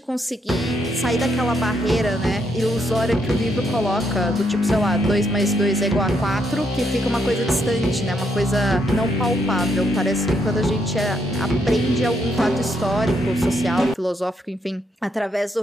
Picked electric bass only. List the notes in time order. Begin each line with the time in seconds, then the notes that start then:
0.49 E2
0.68 E2
1.04 E2
1.21 E2
1.73 B1
2.77 E2
3.30 G#1
3.48 F1
3.82 G#1
4.00 B1
4.52 G#1
6.09 C2
6.27 C2
6.62 C2
6.81 C2
7.32 G2
8.38 C2
8.89 G1
9.07 E1
9.42 G1
9.59 B1
10.11 G1
10.63 G1
10.98 F#1
11.33 E1
11.68 E1
11.86 E1
12.21 E1
12.39 E1
12.91 B1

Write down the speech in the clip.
conseguir sair daquela barreira, né, ilusória que o livro coloca, do tipo, sei lá, 2 mais 2 é igual a 4, que fica uma coisa distante, né, uma coisa não palpável. Parece que quando a gente é, aprende algum fato histórico, social, filosófico, enfim, através do